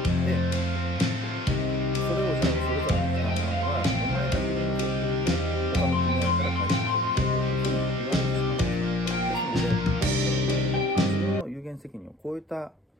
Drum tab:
CC |---------|---------|---------|---------|
RD |x--x--x--|x--x--x--|x--x--x--|x--x--x--|
SD |------o--|------o--|------o--|------o--|
T2 |---------|---------|---------|---------|
FT |---------|---------|---------|---------|
BD |o--------|o--------|o--------|o--------|

CC |---------|---------|---------|x--------|
RD |x--x--x--|x--x--x--|x--x-----|---x--x--|
SD |------o--|------o--|------o--|------o--|
T2 |---------|---------|-------o-|---------|
FT |---------|---------|--------o|---------|
BD |o--------|o--------|o--------|o--------|